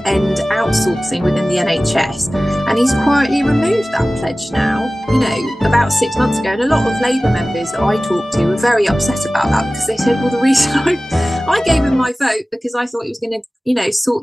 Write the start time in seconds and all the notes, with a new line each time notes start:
0.10 D2 D3 F#3 A3 F#4 D5
0.65 A1 A2 D3 F#3 A3 F#4 G5
0.95 F#5
1.20 D2 D3 F#3 A3 F#4 D5
1.76 A1 A2 D3 F#3 A3 F#4
2.05 F1
2.13 E2
2.19 F2
2.27 F#2
2.32 G1 G2 D3 G3 B3 F#4 D5
2.86 D2 D3 G3 B3 F#4 G5
3.28 F#5
3.41 A1 A2 E3 A3 C4 E5
3.45 A1 A4
3.69 E5
3.99 E1 E2 E3 A3 C4 A4
4.53 D2 D3 G3 A3 D4 A4 G5
5.06 A1 A2 G3 A3 D4 A4 C6
5.46 B5
5.60 G1 G2 G3 B3 D4 A4 A5
5.89 A5
6.15 D2 D3 G3 B3 D4 A4
6.69 A1 A2 G3 C#4 E4 A4 G5
7.23 E1 E2 G3 C#4 E4 A4 F#5
7.64 E5
7.77 D2 D3 G3 A3 D4 A4 D5
8.34 D2 D3 F#3 A3 D4 A4
8.89 G1 G2 E3 B3 D4 G4 D5
9.43 D2 D3 E3 B3 D4 G4 G5
9.71 F#5
9.99 G1 G2 E3 B3 D4 G4 G5
10.56 D2 D3 E3 B3 D4 G4 G5
11.11 E2 E3 G3 B3 E4 G4 F#5
11.53 E5
11.67 B1 B2 E3 G3 B3 E4 G4
11.95 B4